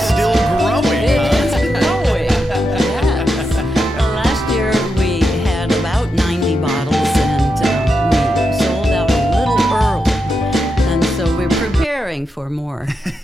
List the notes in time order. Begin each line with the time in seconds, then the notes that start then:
0.09 A1 D4 G4 B4 F5, kick, closed hi-hat, tambourine
0.33 G1 B3 D4 G4 B4, kick, snare, closed hi-hat, tambourine
0.46 A4
0.58 G1 G3 B3 D4 F4 G4 E5, closed hi-hat, tambourine
0.70 D4
0.82 D2 D4 G4 B4, snare, closed hi-hat, tambourine
1.07 G#1 G3 B3 D4 G4 D5, kick, closed hi-hat, tambourine
1.32 G1 G3 B3 D4 F4, kick, snare, closed hi-hat, tambourine
1.39 G4
1.56 B4, kick, closed hi-hat, tambourine
1.68 A1
1.80 G1 D4 G4 B4, snare, closed hi-hat, tambourine
2.05 A1 B4, kick, closed hi-hat, tambourine
2.29 G1, kick, snare, closed hi-hat, tambourine
2.53 G1 G3 B3 D4 G4, closed hi-hat, tambourine
2.66 D5
2.78 D2 D4 G4 B4, snare, closed hi-hat, tambourine
2.90 A4
3.01 C2 G3 C4 D4 G4, kick, closed hi-hat, tambourine
3.08 E4
3.14 E4
3.27 snare, closed hi-hat, tambourine
3.50 C4 E4 G4, kick, closed hi-hat, tambourine
3.63 C2
3.75 D2 D4 E4 F4 G4 A4 C5, snare, closed hi-hat, tambourine
3.99 C2 E4 G4 B4, kick, closed hi-hat, tambourine
4.24 D2 C4 E4 G4 A4, kick, snare, closed hi-hat, tambourine
4.36 G4
4.47 C2 G3 C4 E4 G4, closed hi-hat, tambourine
4.61 B4
4.72 C3 E4 G4 A4 C5, snare, closed hi-hat, tambourine
4.85 G4
4.96 G1 G3 C4 E4 G4, kick, snare, closed hi-hat, tambourine
5.21 F1 A3 C4 F4 A4, kick, snare, closed hi-hat, tambourine
5.45 kick, closed hi-hat, tambourine
5.59 A1
5.69 G1 C4 F4 A4 C5, snare, closed hi-hat, tambourine
5.82 B4
5.93 A1 A4, kick, closed hi-hat, tambourine
6.17 F2 G4, kick, snare, closed hi-hat, tambourine
6.30 F4
6.40 F2 A3 C4 F4 A4, closed hi-hat, tambourine
6.66 C4 F4 A4, muted fingered electric bass stroke, snare, tambourine
6.78 C3
6.90 F2 A3 C4 F4 A4 G5, snare, tambourine
7.03 snare
7.13 G1 B3 D4 G4 B4, kick, snare, closed hi-hat, tambourine
7.39 B3 D4 G4, kick, closed hi-hat, tambourine
7.51 A1
7.62 G1 B3 D4 F4 G4 A4 E5, snare, closed hi-hat, tambourine
7.87 A1 D4 G4 B4 F5, kick, closed hi-hat, tambourine
8.11 G1 B3 D4 G4 B4, kick, snare, closed hi-hat, tambourine
8.35 G1 B3 D4 G4 A4 B4 E5, closed hi-hat, tambourine
8.47 G4
8.58 D2 B3 D4 G4, snare, closed hi-hat, tambourine
8.83 G#1 B3 D4 G4 A4 E5, kick, closed hi-hat, tambourine
9.07 G1 B3 D4 G4 B4 F5, kick, snare, closed hi-hat, tambourine
9.33 G5, kick, closed hi-hat, tambourine
9.44 A1 B5
9.56 G1 B3 D4 G4, snare, closed hi-hat, tambourine
9.70 A5
9.81 A1 G5, kick, closed hi-hat, tambourine
10.05 G1, kick, snare, closed hi-hat, tambourine
10.29 B3 D4 G4 B4, closed hi-hat, tambourine
10.41 G1 D5
10.52 D2 B3 D4 G4 B4, snare, closed hi-hat, tambourine
10.65 A4
10.77 C2 C4 D#4 G4 C5, kick, snare, closed hi-hat, tambourine
10.85 E4
10.89 E4
11.02 snare, closed hi-hat, tambourine
11.26 C4 E4 G4, kick, closed hi-hat, tambourine
11.37 C2
11.50 D2 C4 D4 E4 F4 G4 A4, snare, closed hi-hat, tambourine
11.74 C2 E4 G4 B4, kick, closed hi-hat, tambourine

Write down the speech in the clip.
It's still growing, It huh? is growing. yes. Uh, last year we had about 90 bottles and uh, we sold out a little early. And so we're preparing for more.